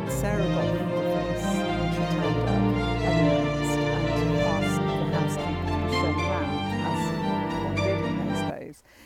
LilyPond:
<<
  \new Staff \with { instrumentName = "Violin section" } { \time 4/4 \key f \major \tempo 4 = 113 c''8 ees''8 d''8 c''8 ees''8 g''8 f''8 ees''8 | d''8 g''8 f''8 e''8 d''4. e''8 | d''8 f''8 e''8 d''8 f''8 a''8 c'''8 d'''8 | g''8 bes''8 a''8 g''8 bes''8 d'''8 bes''8 g''8 | }
  \new Staff \with { instrumentName = "Violin section" } { \time 4/4 \key f \major r8 <f' c''>4 <f' c''>4 <f' c''>4 <f' c''>8 | <f' bes'>8 <f' bes'>4 <f' bes'>4 <f' bes'>4 <f' bes'>8 | r8 <g' bes'>4 <g' bes'>8 <f' a'>8 <f' a'>4 <f' a'>8 | r8 <e' bes'>4 <e' bes'>4 <e' bes'>4 <e' bes'>8 | }
  \new Staff \with { instrumentName = "Viola section" } { \time 4/4 \key f \major r8 <f ees'>4 <f ees'>4 <f ees'>4 <f ees'>8 | <d d'>8 <d d'>4 <d d'>4 <d d'>4 <d d'>8 | r8 <d d'>4 <d d'>8 <d d'>8 <d d'>4 <d d'>8 | r8 <e d'>4 <e d'>4 <e d'>4 <e d'>8 | }
  \new Staff \with { instrumentName = "Cello section" } { \clef bass \time 4/4 \key f \major c8 ees8 d8 c8 ees8 g8 f8 ees8 | d8 g8 f8 e8 d4. e8 | d8 f8 e8 d8 f8 a8 c'8 d'8 | g8 bes8 a8 g8 bes8 d'8 bes8 g8 | }
  \new Staff \with { instrumentName = "Double bass section" } { \clef bass \time 4/4 \key f \major a,,4 a,,4 a,,4 a,,4 | bes,,4 bes,,4 bes,,4 bes,,4 | g,,4 g,,4 f,,4 f,,4 | g,,4 g,,4 g,,4 g,,4 | }
>>